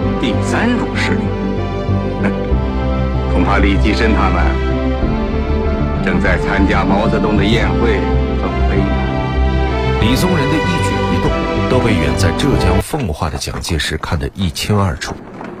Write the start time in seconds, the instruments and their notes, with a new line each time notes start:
Already playing: ambient pad G3 G4, felt piano E6
0.01 double bass section G1, sub bass G1, tuba G1, analog synth bass G2, ambient pad B2 D5, synth arpeggio sound G3, cello section B3, violin section G4 B4, viola section B4 D5
0.17 analog synth bass G3, synth arpeggio sound D4, viola section G4 B4
0.32 analog synth bass G2, violin section F4, synth arpeggio sound G4, viola section B4 D5, felt piano B5
0.48 analog synth bass G2, viola section G4 B4
0.63 analog synth bass G2, synth arpeggio sound G3, violin section G4, viola section B4 D5
0.79 analog synth bass G2, synth arpeggio sound G4, viola section G4 B4
0.94 analog synth bass G2, cello section A3, synth arpeggio sound B3, violin section A4, viola section B4 D5
1.10 analog synth bass G2, synth arpeggio sound B3, viola section G4 B4
1.25 analog synth bass G2, synth arpeggio sound G3, cello section G3, violin section G4 B4, viola section B4 D5
1.41 analog synth bass G3, synth arpeggio sound D4, viola section G4 B4
1.57 analog synth bass G2, felt piano F4 F5, synth arpeggio sound G4, viola section B4 D5, violin section D5
1.72 analog synth bass G2, synth arpeggio sound B3, viola section G4 B4
1.88 analog synth bass G2, cello section G3, synth arpeggio sound G3, violin section G4 C5, viola section B4 D5
2.04 analog synth bass G2, synth arpeggio sound B3, viola section G4 B4
2.20 analog synth bass G2, synth arpeggio sound G4, violin section B4, viola section B4 D5
2.35 analog synth bass G3, viola section G4 B4
2.50 analog synth bass C2, sub bass C2, double bass section C2, tuba C2, synth arpeggio sound C3, ambient pad G3 C4 G4 G5, cello section C4, viola section E4 E5, violin section A4 C5, taiko
2.66 analog synth bass C3, synth arpeggio sound G3, viola section G4 G5
2.82 analog synth bass C2, synth arpeggio sound C4, viola section E4 E5, violin section G4
2.98 analog synth bass C2, viola section G4 G5
3.13 analog synth bass C2, synth arpeggio sound C3, cello section C4, viola section E4 E5, violin section A4 C5
3.29 analog synth bass C2, synth arpeggio sound C4, viola section G4 G5
3.45 analog synth bass C2, synth arpeggio sound E3, viola section E4 E5, violin section G4
3.60 analog synth bass C2, synth arpeggio sound E3, viola section G4 G5
3.76 analog synth bass C2, synth arpeggio sound C3, viola section E4 E5, cello section E4, violin section A4 E5, felt piano D5, taiko
3.91 analog synth bass C3, synth arpeggio sound G3, viola section G4 G5
4.08 analog synth bass C2, synth arpeggio sound C4, viola section E4 E5, violin section G4
4.23 analog synth bass C2, synth arpeggio sound E3, viola section G4 G5
4.38 analog synth bass C2, synth arpeggio sound C3, viola section E4 E5, violin section G4
4.54 analog synth bass C2, synth arpeggio sound E3, viola section G4 G5
4.70 analog synth bass C2, synth arpeggio sound C4, cello section C4, viola section E4 E5, violin section C5
4.85 analog synth bass C3, viola section G4 G5
5.01 sub bass D1, analog synth bass D2, double bass section D2, tuba D2, synth arpeggio sound D3, ambient pad F3 A3 D4 D5, cello section A3, violin section F4 A4, viola section A4 F5, taiko
5.18 analog synth bass D3, synth arpeggio sound A3, viola section D5 A5
5.32 analog synth bass D2, synth arpeggio sound D4, violin section E4, viola section A4 F5
5.49 analog synth bass D2, viola section D5 A5
5.62 analog synth bass D2, synth arpeggio sound D3, violin section F4, viola section A4 F5, felt piano E5
5.79 analog synth bass D2, synth arpeggio sound D4, viola section D5 A5
5.94 analog synth bass D2, synth arpeggio sound F3, cello section G3, violin section G4, viola section A4 F5
6.11 analog synth bass D2, synth arpeggio sound F3, viola section D5 A5
6.26 analog synth bass D2, synth arpeggio sound D3, cello section F3, violin section F4 A4, viola section A4 F5, taiko
6.42 analog synth bass D3, synth arpeggio sound A3, viola section D5 A5
6.58 analog synth bass D2, synth arpeggio sound D4, viola section A4 F5
6.73 analog synth bass D2, synth arpeggio sound F3, viola section D5 A5
6.89 analog synth bass D2, synth arpeggio sound D3, felt piano D4 D5, violin section F4, viola section A4 F5, taiko high
7.05 analog synth bass D2, synth arpeggio sound F3, viola section D5 A5, taiko high
7.21 analog synth bass D2, synth arpeggio sound D4, viola section A4 F5, taiko high
7.36 analog synth bass D3, viola section D5 A5, taiko low
7.51 analog synth bass C2, tuba C2, sub bass C2, double bass section C2, synth arpeggio sound C3, ambient pad G3 C4 G4 G5, cello section C4, viola section E4 E5, violin section A4 C5, taiko
7.67 analog synth bass C3, synth arpeggio sound G3, viola section G4 G5
7.82 analog synth bass C2, synth arpeggio sound C4, viola section E4 E5, felt piano A4
7.99 analog synth bass C2, viola section G4 G5
8.13 analog synth bass C2, synth arpeggio sound C3, viola section E4 E5, violin section G4
8.29 analog synth bass C2, synth arpeggio sound C4, viola section G4 G5
8.44 analog synth bass C2, synth arpeggio sound E3, viola section E4 E5, cello section F4, violin section F5
8.60 analog synth bass C2, synth arpeggio sound E3, viola section G4 G5
8.75 analog synth bass C2, synth arpeggio sound C3, violin section E4 G5, viola section E4 E5, cello section G4, taiko
8.91 analog synth bass C3, synth arpeggio sound G3, viola section G4 G5
9.05 analog synth bass C2, synth arpeggio sound C4, violin section D4, viola section E4 E5, felt piano E5
9.21 analog synth bass C2, synth arpeggio sound E3, viola section G4 G5
9.37 analog synth bass C2, synth arpeggio sound C3, violin section E4, viola section E4 E5
9.54 analog synth bass C2, synth arpeggio sound E3, viola section G4 G5
9.70 analog synth bass C2, synth arpeggio sound C4, viola section E4 E5, violin section F4 A5, cello section A4
9.86 analog synth bass C3, viola section G4 G5
10.00 double bass section G1, tuba G1, sub bass G1, analog synth bass G2, synth arpeggio sound G3, ambient pad D4 G5, violin section E4 B5, cello section B4, viola section B4 D5, taiko
10.16 analog synth bass G3, synth arpeggio sound D4, viola section G4 B4
10.32 analog synth bass G2, violin section D4, synth arpeggio sound G4, viola section B4 D5
10.48 analog synth bass G2, viola section G4 B4
10.64 analog synth bass G2, synth arpeggio sound G3, violin section G4, viola section B4 D5
10.79 analog synth bass G2, synth arpeggio sound G4, viola section G4 B4
10.95 analog synth bass G2, synth arpeggio sound B3, viola section B4 D5
11.10 analog synth bass G2, synth arpeggio sound B3, viola section G4 B4
11.25 analog synth bass G2, synth arpeggio sound G3, cello section E4, violin section B4 E5, viola section B4 D5, taiko
11.42 analog synth bass G3, synth arpeggio sound D4, viola section G4 B4
11.57 analog synth bass G2, synth arpeggio sound G4, viola section B4 D5
11.73 analog synth bass G2, synth arpeggio sound B3, viola section G4 B4
11.89 analog synth bass G2, synth arpeggio sound G3, cello section B3, viola section B4 D5, violin section B4 D5
12.04 analog synth bass G2, synth arpeggio sound B3, viola section G4 B4
12.19 analog synth bass G2, violin section G4, synth arpeggio sound G4, viola section B4 D5
12.36 analog synth bass G3, viola section G4 B4
12.51 sub bass C2, analog synth bass C2, double bass section C2, tuba C2, synth arpeggio sound C3, cello section E4, viola section E4 C5, violin section A4 E5, felt piano D5, taiko
12.67 analog synth bass C3, synth arpeggio sound G3, viola section G4 E5